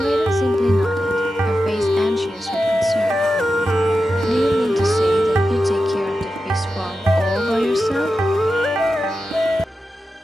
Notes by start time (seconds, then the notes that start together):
Already playing: G2 D3 G3
0.03 A4
0.26 G4, tabla na, tabla ge
0.43 G2
0.54 tabla te
0.68 tabla ge
0.83 A#4, tabla te
0.97 tabla te
1.03 D3
1.11 tabla ke
1.25 tabla te
1.34 A#4
1.39 A#4, tabla na, tabla ge
1.46 A4
1.64 G3, tabla te
1.69 G4
1.82 tabla ge
1.97 tabla te
2.25 G3, tabla te
2.46 G5
2.54 E5, tabla te
2.67 tabla te
2.82 tabla ke
2.87 G2
2.96 tabla te
3.10 D5, tabla na
3.40 A#4
3.50 D3
3.66 A4 A#4, tabla na, tabla ge
3.95 tabla te
4.09 G3 A#4, tabla ge
4.23 A4, tabla te
4.37 tabla te
4.52 tabla ke
4.65 G4, tabla te
4.72 G3
4.79 A4, tabla na, tabla ge
5.34 G2 G4, tabla na, tabla ge
5.93 D3, tabla te
6.07 tabla te
6.21 tabla ke
6.36 tabla te
6.50 tabla na, tabla ge
6.57 G3
7.05 E5, tabla na, tabla ge
7.17 G3 D5
7.36 A#4
7.51 A4
7.63 G4, tabla te
7.77 G2 A4, tabla te
7.91 A#4, tabla ke
8.05 A4, tabla te
8.19 G4, tabla na, tabla ge
8.35 A4
8.41 D3
8.50 A#4
8.65 D5
8.76 E5, tabla na
8.93 D5
9.02 G3, tabla na
9.31 E5, tabla te
9.46 tabla te
9.60 E5, tabla ke